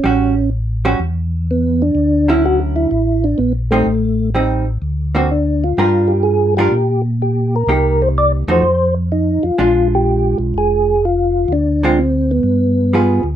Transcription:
Already playing: tonewheel organ C#4
0.04 tonewheel organ A1, hollow-body jazz guitar G3 C#4 F#4
0.85 hollow-body jazz guitar G3 C#4 F#4
1.00 tonewheel organ E2
1.51 tonewheel organ B3
1.82 tonewheel organ D4
1.95 tonewheel organ D2
2.28 hollow-body jazz guitar D3 F#3 C#4 E4, tonewheel organ E4
2.46 tonewheel organ F#4
2.76 tonewheel organ E4
2.91 tonewheel organ A1
3.24 tonewheel organ D4
3.38 tonewheel organ A#1 B3
3.71 hollow-body jazz guitar G3 C4 D#4, tonewheel organ A3
3.86 tonewheel organ A1
4.35 hollow-body jazz guitar G3 C4 D#4
4.82 tonewheel organ D2
5.15 hollow-body jazz guitar D3 A#3 C4 F#4
5.31 tonewheel organ D4
5.64 tonewheel organ F4
5.77 tonewheel organ G2, hollow-body jazz guitar G3 D4 F4 A#4
6.08 tonewheel organ G4
6.23 tonewheel organ G#4
6.57 hollow-body jazz guitar G3 D4 F4 A#4, tonewheel organ G4
6.71 tonewheel organ A#2
7.22 tonewheel organ G4
7.56 tonewheel organ A#4
7.67 tonewheel organ C2, hollow-body jazz guitar A#3 D#4 G4
8.02 tonewheel organ C5
8.18 tonewheel organ D5
8.48 tonewheel organ E2 C5, hollow-body jazz guitar F3 A3 D#4 F#4
8.62 tonewheel organ F2
9.12 tonewheel organ D#4
9.43 tonewheel organ F2 F4
9.58 tonewheel organ A#1, hollow-body jazz guitar G#3 D4 F4
9.95 tonewheel organ G4
10.38 tonewheel organ B1
10.54 tonewheel organ F1 G#4
11.05 tonewheel organ F4
11.48 tonewheel organ D2
11.52 tonewheel organ D4
11.83 hollow-body jazz guitar D3 G#3 C4 F4
11.99 tonewheel organ C4
12.31 tonewheel organ B3
12.43 tonewheel organ G2
12.93 hollow-body jazz guitar G3 B3 F4 G#4
13.23 tonewheel organ D2

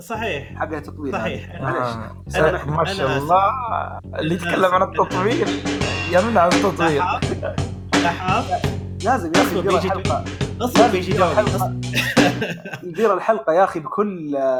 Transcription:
0.14 fingered electric bass F#1
0.49 fingered electric bass F#1
0.85 fingered electric bass F#1
1.20 fingered electric bass F#1
1.91 fingered electric bass F#1
2.26 fingered electric bass C#2
2.62 fingered electric bass F1
2.97 fingered electric bass F#1
3.32 fingered electric bass F#1
3.67 fingered electric bass F#1
4.04 fingered electric bass F#1
4.75 fingered electric bass F#1
5.10 fingered electric bass B1, snare
5.30 snare
5.45 fingered electric bass F#1, snare
5.65 snare
5.81 fingered electric bass F#1, kick, crash
6.18 closed hi-hat
6.51 fingered electric bass F#1, snare, clap, closed hi-hat
6.87 fingered electric bass F#1, closed hi-hat
7.22 fingered electric bass F#1, kick, closed hi-hat
7.58 fingered electric bass F#1, kick, closed hi-hat
7.92 fingered electric bass F#1, snare, clap, closed hi-hat
8.28 fingered electric bass F#1, kick, open hi-hat
8.64 fingered electric bass F#1, kick, closed hi-hat
9.00 closed hi-hat
9.34 fingered electric bass F#1, snare, clap, closed hi-hat
9.70 fingered electric bass F#1, closed hi-hat
10.05 fingered electric bass F#1, kick, closed hi-hat
10.25 snare
10.41 fingered electric bass F#1, kick, closed hi-hat
10.76 fingered electric bass F#1, snare, clap, closed hi-hat
11.11 fingered electric bass F#1, kick, open hi-hat
11.47 fingered electric bass B1, kick, closed hi-hat
11.83 closed hi-hat
12.16 fingered electric bass B1, snare, clap, closed hi-hat

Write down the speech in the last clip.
صحيح. حقها تطبيل صحيح. هذه. معليش. آه. أنا- ما شاء الله. اللي يتكلم عن آسف. التطويل يمنع عن التطويل لاحظت؟ لازم يا أخي بيجي الحلقة. اصبر بيجي. اصبر. ندير الحلقة يا أخي بكل